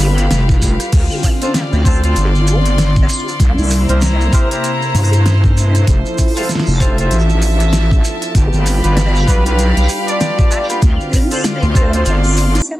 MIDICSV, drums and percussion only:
0, 0, Header, 1, 2, 480
1, 0, Start_track
1, 0, Tempo, 618557
1, 719, Time_signature, 4, 2, 24, 8
1, 9793, End_track
2, 0, Start_track
2, 0, Title_t, "Drums"
2, 0, Note_on_c, 9, 46, 66
2, 0, Note_on_c, 9, 70, 83
2, 75, Note_off_c, 9, 46, 0
2, 76, Note_off_c, 9, 70, 0
2, 140, Note_on_c, 9, 42, 51
2, 145, Note_on_c, 9, 70, 34
2, 217, Note_off_c, 9, 42, 0
2, 222, Note_off_c, 9, 70, 0
2, 238, Note_on_c, 9, 38, 116
2, 238, Note_on_c, 9, 42, 66
2, 243, Note_on_c, 9, 70, 52
2, 315, Note_off_c, 9, 38, 0
2, 315, Note_off_c, 9, 42, 0
2, 320, Note_off_c, 9, 70, 0
2, 381, Note_on_c, 9, 36, 106
2, 386, Note_on_c, 9, 70, 24
2, 458, Note_off_c, 9, 36, 0
2, 464, Note_off_c, 9, 70, 0
2, 479, Note_on_c, 9, 36, 58
2, 482, Note_on_c, 9, 70, 87
2, 556, Note_off_c, 9, 36, 0
2, 560, Note_off_c, 9, 70, 0
2, 619, Note_on_c, 9, 37, 36
2, 619, Note_on_c, 9, 42, 50
2, 623, Note_on_c, 9, 70, 38
2, 697, Note_off_c, 9, 37, 0
2, 697, Note_off_c, 9, 42, 0
2, 701, Note_off_c, 9, 70, 0
2, 717, Note_on_c, 9, 42, 69
2, 717, Note_on_c, 9, 49, 74
2, 719, Note_on_c, 9, 36, 123
2, 719, Note_on_c, 9, 70, 51
2, 794, Note_off_c, 9, 42, 0
2, 794, Note_off_c, 9, 49, 0
2, 796, Note_off_c, 9, 36, 0
2, 797, Note_off_c, 9, 70, 0
2, 861, Note_on_c, 9, 70, 29
2, 939, Note_off_c, 9, 70, 0
2, 956, Note_on_c, 9, 46, 65
2, 959, Note_on_c, 9, 36, 62
2, 959, Note_on_c, 9, 70, 83
2, 1033, Note_off_c, 9, 46, 0
2, 1036, Note_off_c, 9, 36, 0
2, 1036, Note_off_c, 9, 70, 0
2, 1099, Note_on_c, 9, 42, 58
2, 1108, Note_on_c, 9, 70, 40
2, 1177, Note_off_c, 9, 42, 0
2, 1186, Note_off_c, 9, 70, 0
2, 1197, Note_on_c, 9, 38, 119
2, 1197, Note_on_c, 9, 42, 68
2, 1201, Note_on_c, 9, 70, 53
2, 1275, Note_off_c, 9, 38, 0
2, 1275, Note_off_c, 9, 42, 0
2, 1279, Note_off_c, 9, 70, 0
2, 1341, Note_on_c, 9, 70, 25
2, 1419, Note_off_c, 9, 70, 0
2, 1438, Note_on_c, 9, 36, 112
2, 1442, Note_on_c, 9, 70, 85
2, 1516, Note_off_c, 9, 36, 0
2, 1520, Note_off_c, 9, 70, 0
2, 1580, Note_on_c, 9, 42, 54
2, 1587, Note_on_c, 9, 70, 36
2, 1657, Note_off_c, 9, 42, 0
2, 1664, Note_off_c, 9, 70, 0
2, 1677, Note_on_c, 9, 42, 70
2, 1677, Note_on_c, 9, 70, 53
2, 1754, Note_off_c, 9, 70, 0
2, 1755, Note_off_c, 9, 42, 0
2, 1825, Note_on_c, 9, 70, 28
2, 1903, Note_off_c, 9, 70, 0
2, 1919, Note_on_c, 9, 70, 82
2, 1997, Note_off_c, 9, 70, 0
2, 2060, Note_on_c, 9, 42, 51
2, 2068, Note_on_c, 9, 70, 39
2, 2137, Note_off_c, 9, 42, 0
2, 2145, Note_off_c, 9, 70, 0
2, 2159, Note_on_c, 9, 38, 123
2, 2159, Note_on_c, 9, 42, 71
2, 2166, Note_on_c, 9, 70, 52
2, 2237, Note_off_c, 9, 38, 0
2, 2237, Note_off_c, 9, 42, 0
2, 2244, Note_off_c, 9, 70, 0
2, 2298, Note_on_c, 9, 70, 28
2, 2299, Note_on_c, 9, 36, 114
2, 2376, Note_off_c, 9, 70, 0
2, 2377, Note_off_c, 9, 36, 0
2, 2399, Note_on_c, 9, 70, 94
2, 2477, Note_off_c, 9, 70, 0
2, 2548, Note_on_c, 9, 70, 41
2, 2626, Note_off_c, 9, 70, 0
2, 2637, Note_on_c, 9, 36, 127
2, 2639, Note_on_c, 9, 42, 71
2, 2639, Note_on_c, 9, 70, 55
2, 2714, Note_off_c, 9, 36, 0
2, 2716, Note_off_c, 9, 42, 0
2, 2717, Note_off_c, 9, 70, 0
2, 2781, Note_on_c, 9, 70, 27
2, 2859, Note_off_c, 9, 70, 0
2, 2876, Note_on_c, 9, 70, 88
2, 2879, Note_on_c, 9, 46, 62
2, 2953, Note_off_c, 9, 70, 0
2, 2957, Note_off_c, 9, 46, 0
2, 3016, Note_on_c, 9, 70, 39
2, 3021, Note_on_c, 9, 42, 53
2, 3093, Note_off_c, 9, 70, 0
2, 3098, Note_off_c, 9, 42, 0
2, 3116, Note_on_c, 9, 70, 54
2, 3120, Note_on_c, 9, 38, 127
2, 3120, Note_on_c, 9, 42, 71
2, 3194, Note_off_c, 9, 70, 0
2, 3198, Note_off_c, 9, 38, 0
2, 3198, Note_off_c, 9, 42, 0
2, 3266, Note_on_c, 9, 70, 25
2, 3344, Note_off_c, 9, 70, 0
2, 3357, Note_on_c, 9, 36, 110
2, 3360, Note_on_c, 9, 70, 103
2, 3435, Note_off_c, 9, 36, 0
2, 3437, Note_off_c, 9, 70, 0
2, 3501, Note_on_c, 9, 42, 57
2, 3507, Note_on_c, 9, 70, 41
2, 3579, Note_off_c, 9, 42, 0
2, 3585, Note_off_c, 9, 70, 0
2, 3599, Note_on_c, 9, 42, 71
2, 3603, Note_on_c, 9, 70, 58
2, 3677, Note_off_c, 9, 42, 0
2, 3681, Note_off_c, 9, 70, 0
2, 3742, Note_on_c, 9, 70, 28
2, 3819, Note_off_c, 9, 70, 0
2, 3839, Note_on_c, 9, 46, 58
2, 3845, Note_on_c, 9, 70, 102
2, 3916, Note_off_c, 9, 46, 0
2, 3922, Note_off_c, 9, 70, 0
2, 3981, Note_on_c, 9, 42, 54
2, 3981, Note_on_c, 9, 70, 42
2, 4058, Note_off_c, 9, 70, 0
2, 4059, Note_off_c, 9, 42, 0
2, 4080, Note_on_c, 9, 38, 118
2, 4080, Note_on_c, 9, 42, 66
2, 4081, Note_on_c, 9, 70, 52
2, 4157, Note_off_c, 9, 38, 0
2, 4157, Note_off_c, 9, 42, 0
2, 4158, Note_off_c, 9, 70, 0
2, 4220, Note_on_c, 9, 36, 117
2, 4224, Note_on_c, 9, 70, 26
2, 4298, Note_off_c, 9, 36, 0
2, 4302, Note_off_c, 9, 70, 0
2, 4325, Note_on_c, 9, 70, 85
2, 4402, Note_off_c, 9, 70, 0
2, 4460, Note_on_c, 9, 37, 36
2, 4460, Note_on_c, 9, 42, 54
2, 4466, Note_on_c, 9, 70, 45
2, 4538, Note_off_c, 9, 37, 0
2, 4538, Note_off_c, 9, 42, 0
2, 4543, Note_off_c, 9, 70, 0
2, 4558, Note_on_c, 9, 36, 127
2, 4558, Note_on_c, 9, 42, 69
2, 4564, Note_on_c, 9, 70, 55
2, 4636, Note_off_c, 9, 36, 0
2, 4636, Note_off_c, 9, 42, 0
2, 4642, Note_off_c, 9, 70, 0
2, 4700, Note_on_c, 9, 70, 31
2, 4778, Note_off_c, 9, 70, 0
2, 4797, Note_on_c, 9, 70, 90
2, 4799, Note_on_c, 9, 36, 65
2, 4799, Note_on_c, 9, 46, 27
2, 4871, Note_off_c, 9, 46, 0
2, 4871, Note_on_c, 9, 46, 34
2, 4875, Note_off_c, 9, 70, 0
2, 4877, Note_off_c, 9, 36, 0
2, 4941, Note_off_c, 9, 46, 0
2, 4941, Note_on_c, 9, 42, 53
2, 4941, Note_on_c, 9, 46, 43
2, 4945, Note_on_c, 9, 70, 45
2, 4989, Note_off_c, 9, 46, 0
2, 4989, Note_on_c, 9, 46, 51
2, 5019, Note_off_c, 9, 42, 0
2, 5023, Note_off_c, 9, 70, 0
2, 5037, Note_on_c, 9, 38, 54
2, 5037, Note_on_c, 9, 42, 68
2, 5045, Note_on_c, 9, 70, 50
2, 5067, Note_off_c, 9, 46, 0
2, 5085, Note_off_c, 9, 38, 0
2, 5085, Note_on_c, 9, 38, 76
2, 5115, Note_off_c, 9, 42, 0
2, 5117, Note_off_c, 9, 38, 0
2, 5117, Note_on_c, 9, 38, 96
2, 5123, Note_off_c, 9, 70, 0
2, 5181, Note_on_c, 9, 70, 27
2, 5195, Note_off_c, 9, 38, 0
2, 5259, Note_off_c, 9, 70, 0
2, 5279, Note_on_c, 9, 36, 111
2, 5285, Note_on_c, 9, 70, 88
2, 5357, Note_off_c, 9, 36, 0
2, 5363, Note_off_c, 9, 70, 0
2, 5419, Note_on_c, 9, 42, 53
2, 5423, Note_on_c, 9, 70, 45
2, 5497, Note_off_c, 9, 42, 0
2, 5501, Note_off_c, 9, 70, 0
2, 5517, Note_on_c, 9, 42, 67
2, 5523, Note_on_c, 9, 70, 59
2, 5595, Note_off_c, 9, 42, 0
2, 5601, Note_off_c, 9, 70, 0
2, 5661, Note_on_c, 9, 70, 25
2, 5739, Note_off_c, 9, 70, 0
2, 5756, Note_on_c, 9, 46, 62
2, 5761, Note_on_c, 9, 70, 87
2, 5834, Note_off_c, 9, 46, 0
2, 5838, Note_off_c, 9, 70, 0
2, 5899, Note_on_c, 9, 42, 52
2, 5905, Note_on_c, 9, 70, 43
2, 5976, Note_off_c, 9, 42, 0
2, 5982, Note_off_c, 9, 70, 0
2, 5996, Note_on_c, 9, 38, 127
2, 5996, Note_on_c, 9, 42, 67
2, 6000, Note_on_c, 9, 70, 56
2, 6074, Note_off_c, 9, 38, 0
2, 6074, Note_off_c, 9, 42, 0
2, 6078, Note_off_c, 9, 70, 0
2, 6141, Note_on_c, 9, 36, 112
2, 6149, Note_on_c, 9, 70, 26
2, 6218, Note_off_c, 9, 36, 0
2, 6226, Note_off_c, 9, 70, 0
2, 6243, Note_on_c, 9, 70, 92
2, 6320, Note_off_c, 9, 70, 0
2, 6378, Note_on_c, 9, 42, 54
2, 6385, Note_on_c, 9, 70, 41
2, 6456, Note_off_c, 9, 42, 0
2, 6462, Note_off_c, 9, 70, 0
2, 6478, Note_on_c, 9, 36, 127
2, 6478, Note_on_c, 9, 42, 63
2, 6486, Note_on_c, 9, 70, 59
2, 6556, Note_off_c, 9, 36, 0
2, 6556, Note_off_c, 9, 42, 0
2, 6564, Note_off_c, 9, 70, 0
2, 6620, Note_on_c, 9, 70, 29
2, 6697, Note_off_c, 9, 70, 0
2, 6719, Note_on_c, 9, 46, 63
2, 6726, Note_on_c, 9, 70, 105
2, 6797, Note_off_c, 9, 46, 0
2, 6803, Note_off_c, 9, 70, 0
2, 6860, Note_on_c, 9, 42, 55
2, 6863, Note_on_c, 9, 70, 40
2, 6938, Note_off_c, 9, 42, 0
2, 6941, Note_off_c, 9, 70, 0
2, 6959, Note_on_c, 9, 38, 124
2, 6959, Note_on_c, 9, 42, 66
2, 6966, Note_on_c, 9, 70, 61
2, 7037, Note_off_c, 9, 38, 0
2, 7037, Note_off_c, 9, 42, 0
2, 7043, Note_off_c, 9, 70, 0
2, 7104, Note_on_c, 9, 70, 28
2, 7181, Note_off_c, 9, 70, 0
2, 7198, Note_on_c, 9, 36, 119
2, 7202, Note_on_c, 9, 70, 90
2, 7276, Note_off_c, 9, 36, 0
2, 7279, Note_off_c, 9, 70, 0
2, 7339, Note_on_c, 9, 70, 42
2, 7342, Note_on_c, 9, 42, 50
2, 7417, Note_off_c, 9, 70, 0
2, 7420, Note_off_c, 9, 42, 0
2, 7439, Note_on_c, 9, 42, 71
2, 7442, Note_on_c, 9, 70, 55
2, 7517, Note_off_c, 9, 42, 0
2, 7519, Note_off_c, 9, 70, 0
2, 7582, Note_on_c, 9, 42, 37
2, 7585, Note_on_c, 9, 70, 29
2, 7659, Note_off_c, 9, 42, 0
2, 7663, Note_off_c, 9, 70, 0
2, 7673, Note_on_c, 9, 70, 87
2, 7681, Note_on_c, 9, 46, 61
2, 7751, Note_off_c, 9, 70, 0
2, 7759, Note_off_c, 9, 46, 0
2, 7823, Note_on_c, 9, 42, 52
2, 7823, Note_on_c, 9, 70, 42
2, 7900, Note_off_c, 9, 42, 0
2, 7901, Note_off_c, 9, 70, 0
2, 7919, Note_on_c, 9, 70, 54
2, 7921, Note_on_c, 9, 38, 124
2, 7921, Note_on_c, 9, 42, 66
2, 7997, Note_off_c, 9, 70, 0
2, 7998, Note_off_c, 9, 38, 0
2, 7998, Note_off_c, 9, 42, 0
2, 8060, Note_on_c, 9, 36, 110
2, 8060, Note_on_c, 9, 70, 28
2, 8138, Note_off_c, 9, 36, 0
2, 8138, Note_off_c, 9, 70, 0
2, 8158, Note_on_c, 9, 70, 98
2, 8236, Note_off_c, 9, 70, 0
2, 8301, Note_on_c, 9, 70, 47
2, 8302, Note_on_c, 9, 37, 34
2, 8302, Note_on_c, 9, 42, 52
2, 8378, Note_off_c, 9, 70, 0
2, 8380, Note_off_c, 9, 37, 0
2, 8380, Note_off_c, 9, 42, 0
2, 8396, Note_on_c, 9, 70, 53
2, 8398, Note_on_c, 9, 36, 120
2, 8399, Note_on_c, 9, 42, 65
2, 8473, Note_off_c, 9, 70, 0
2, 8475, Note_off_c, 9, 36, 0
2, 8477, Note_off_c, 9, 42, 0
2, 8541, Note_on_c, 9, 70, 25
2, 8618, Note_off_c, 9, 70, 0
2, 8638, Note_on_c, 9, 36, 63
2, 8639, Note_on_c, 9, 46, 65
2, 8641, Note_on_c, 9, 70, 103
2, 8715, Note_off_c, 9, 36, 0
2, 8716, Note_off_c, 9, 46, 0
2, 8719, Note_off_c, 9, 70, 0
2, 8780, Note_on_c, 9, 42, 51
2, 8787, Note_on_c, 9, 70, 36
2, 8857, Note_off_c, 9, 42, 0
2, 8865, Note_off_c, 9, 70, 0
2, 8879, Note_on_c, 9, 38, 117
2, 8879, Note_on_c, 9, 42, 62
2, 8879, Note_on_c, 9, 70, 54
2, 8956, Note_off_c, 9, 38, 0
2, 8956, Note_off_c, 9, 42, 0
2, 8957, Note_off_c, 9, 70, 0
2, 9021, Note_on_c, 9, 70, 25
2, 9098, Note_off_c, 9, 70, 0
2, 9118, Note_on_c, 9, 36, 111
2, 9123, Note_on_c, 9, 70, 103
2, 9196, Note_off_c, 9, 36, 0
2, 9201, Note_off_c, 9, 70, 0
2, 9260, Note_on_c, 9, 42, 51
2, 9261, Note_on_c, 9, 70, 41
2, 9338, Note_off_c, 9, 42, 0
2, 9338, Note_off_c, 9, 70, 0
2, 9354, Note_on_c, 9, 70, 51
2, 9358, Note_on_c, 9, 42, 67
2, 9431, Note_off_c, 9, 70, 0
2, 9435, Note_off_c, 9, 42, 0
2, 9499, Note_on_c, 9, 70, 25
2, 9577, Note_off_c, 9, 70, 0
2, 9598, Note_on_c, 9, 46, 65
2, 9603, Note_on_c, 9, 70, 87
2, 9675, Note_off_c, 9, 46, 0
2, 9681, Note_off_c, 9, 70, 0
2, 9740, Note_on_c, 9, 42, 48
2, 9742, Note_on_c, 9, 70, 38
2, 9793, Note_off_c, 9, 42, 0
2, 9793, Note_off_c, 9, 70, 0
2, 9793, End_track
0, 0, End_of_file